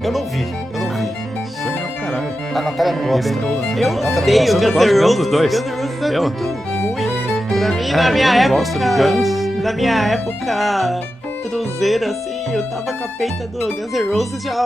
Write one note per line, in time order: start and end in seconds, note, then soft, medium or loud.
0.00 0.27 F2 medium
0.00 0.12 C4 soft
0.00 0.12 C5 soft
0.00 0.13 C5 medium
0.10 0.22 A3 soft
0.10 0.22 A4 soft
0.10 0.34 E5 medium
0.20 0.31 C4 soft
0.20 0.30 C5 soft
0.31 0.69 F2 medium
0.31 0.42 A3 soft
0.31 0.43 A4 soft
0.31 0.53 F5 medium
0.41 0.53 C4 soft
0.41 0.53 C5 soft
0.51 0.63 A3 soft
0.51 0.64 A4 soft
0.51 0.61 G5 medium
0.62 0.72 C4 soft
0.62 0.72 C5 soft
0.73 1.10 A2 medium
0.73 0.85 A3 soft
0.73 0.84 A4 soft
0.73 0.93 A5 medium
0.83 0.95 C4 soft
0.83 0.95 C5 soft
0.93 1.06 A3 soft
0.93 1.04 A4 soft
0.93 1.14 E5 medium
1.03 1.14 C4 soft
1.03 1.13 C5 soft
1.13 1.52 A2 medium
1.13 1.27 A3 soft
1.13 1.26 A4 soft
1.13 1.22 F5 medium
1.25 1.36 C4 soft
1.25 1.37 C5 soft
1.35 1.47 A3 soft
1.35 1.49 A4 soft
1.35 1.43 G5 medium
1.45 1.56 C4 soft
1.45 1.57 C5 soft
1.54 1.93 D3 medium
1.54 1.68 D4 medium
1.54 1.69 A4 soft
1.54 1.78 A5 medium
1.67 1.79 C4 soft
1.67 1.80 C5 soft
1.77 1.89 D4 soft
1.77 1.89 A4 soft
1.77 1.98 F5 medium
1.87 1.97 C4 soft
1.87 1.98 C5 soft
1.96 2.34 D3 medium
1.96 2.10 D4 soft
1.96 2.11 A4 soft
1.96 2.19 D5 medium
2.08 2.20 C4 soft
2.08 2.20 C5 soft
2.17 2.30 D4 soft
2.17 2.31 A4 soft
2.17 2.40 E5 medium
2.29 2.39 C4 soft
2.29 2.39 C5 soft
2.38 2.76 D3 medium
2.38 2.52 D4 medium
2.38 2.52 A4 soft
2.38 3.01 F5 medium
2.50 2.62 C4 soft
2.50 2.62 C5 soft
2.60 2.72 D4 soft
2.60 2.72 A4 medium
2.71 2.81 C4 soft
2.71 2.81 C5 soft
2.81 3.17 D3 medium
2.81 2.92 D4 medium
2.81 2.93 A4 medium
2.90 3.02 C4 soft
2.90 3.04 C5 soft
3.00 3.12 D4 medium
3.00 3.14 A4 medium
3.11 3.21 C4 soft
3.11 3.21 C5 medium
3.21 3.58 A2 medium
3.21 3.33 A3 medium
3.21 3.34 A4 medium
3.31 3.44 C4 medium
3.31 3.44 C5 medium
3.31 3.43 C5 medium
3.41 3.54 A3 medium
3.41 3.54 A4 medium
3.41 3.62 E5 medium
3.53 3.62 C4 medium
3.53 3.63 C5 medium
3.62 4.00 A2 medium
3.62 3.75 A3 medium
3.62 3.76 A4 medium
3.62 3.70 F5 medium
3.73 3.85 C4 medium
3.73 3.86 C5 medium
3.82 3.96 A3 medium
3.82 3.96 A4 medium
3.82 3.90 G5 loud
3.94 4.04 C4 medium
3.94 4.05 C5 medium
4.02 4.42 F2 medium
4.02 4.16 C4 medium
4.02 4.23 A5 loud
4.06 4.18 C5 medium
4.15 4.27 D4 medium
4.15 4.28 D5 medium
4.24 4.38 C4 medium
4.24 4.39 C5 medium
4.24 4.32 F5 medium
4.36 4.46 D4 soft
4.36 4.47 D5 soft
4.46 4.85 G2 medium
4.46 4.59 G4 medium
4.46 4.60 B4 medium
4.46 4.69 E5 medium
4.57 4.70 F4 soft
4.57 4.71 D5 soft
4.68 4.80 G4 medium
4.68 4.82 B4 medium
4.68 4.91 D5 medium
4.79 4.89 F4 soft
4.79 4.90 D5 soft
4.89 5.29 C3 medium
4.89 5.02 C4 medium
4.89 5.02 G4 medium
4.89 6.42 C5 medium
5.00 5.14 E4 soft
5.00 5.12 C5 soft
5.10 5.25 C4 soft
5.10 5.23 G4 soft
5.21 5.34 E4 soft
5.21 5.32 C5 soft
5.33 5.72 C3 medium
5.33 5.47 C4 medium
5.33 5.37 E4 medium
5.45 5.58 E4 soft
5.45 5.53 G4 medium
5.57 5.70 C4 soft
5.67 5.79 E4 soft
5.67 5.88 A4 medium
5.77 6.16 C3 medium
5.77 5.92 C4 soft
5.89 6.02 E4 soft
5.89 5.97 B4 soft
6.00 6.13 C4 soft
6.11 6.22 E4 soft
6.11 6.19 C5 medium
6.22 6.60 C3 medium
6.22 6.35 C4 soft
6.34 6.46 E4 soft
6.34 6.54 G4 soft
6.43 6.57 C4 soft
6.43 6.51 E5 medium
6.54 6.65 E4 soft
6.54 6.64 A4 soft
6.65 6.94 G2 medium
6.65 6.73 G4 medium
6.65 6.96 G5 loud
6.96 7.09 A2 medium
6.96 7.01 A4 medium
6.96 7.09 A4 medium
6.96 7.07 A5 medium
7.06 7.30 B2 medium
7.06 7.28 B4 medium
7.06 7.27 B5 loud
7.28 7.51 A2 medium
7.28 7.36 A4 medium
7.28 7.36 A5 medium
7.49 7.73 G2 medium
7.49 7.71 G4 medium
7.49 7.57 G4 medium
7.49 7.57 G5 medium
7.69 7.94 F2 medium
7.69 7.91 F4 medium
7.69 7.79 F4 medium
7.69 7.79 F5 medium
7.90 8.12 E2 medium
7.90 8.11 E4 medium
7.90 8.14 E4 medium
7.90 8.13 E5 medium
8.11 8.21 D2 medium
8.11 8.19 D4 medium
8.11 8.33 D4 medium
8.11 8.31 D5 medium
8.32 8.56 C2 medium
8.32 8.40 C4 medium
8.32 8.42 C4 medium
8.32 8.54 C5 medium
8.53 8.77 E2 medium
8.53 8.75 E4 medium
8.53 8.74 E4 medium
8.53 8.75 E5 medium
8.73 9.58 G2 medium
8.73 9.57 G4 medium
8.73 9.56 G4 medium
8.73 9.57 G5 medium
9.77 9.97 C2 medium
9.77 9.97 C4 medium
9.77 9.98 C4 medium
9.77 9.99 C5 medium
9.98 10.32 A2 medium
9.98 10.31 E5 medium
10.30 10.41 F5 medium
10.39 10.71 C4 medium
10.39 10.71 E4 medium
10.39 10.59 G5 medium
10.60 10.68 F5 medium
10.79 11.14 B2 medium
10.79 10.87 E5 medium
11.01 11.09 D5 medium
11.22 11.54 D4 medium
11.22 11.54 G#4 medium
11.22 11.44 C5 medium
11.43 11.62 B4 medium
11.63 11.97 C3 medium
11.63 11.86 B4 medium
11.84 12.04 C5 medium
12.04 12.36 C4 medium
12.04 12.36 A4 medium
12.04 12.88 E5 medium
12.46 12.79 C3 medium
12.86 13.19 C4 medium
12.86 13.19 A4 medium
12.86 13.18 A5 medium
13.20 13.23 G5 medium
13.29 13.62 F2 medium
13.29 13.37 A5 medium
13.60 13.64 E6 medium
13.70 14.01 D4 medium
13.70 14.01 A4 medium
13.70 13.78 D6 medium
13.89 14.10 C6 medium
14.11 14.44 G2 medium
14.11 14.41 B5 medium
14.41 14.53 C6 medium
14.52 14.56 D6 medium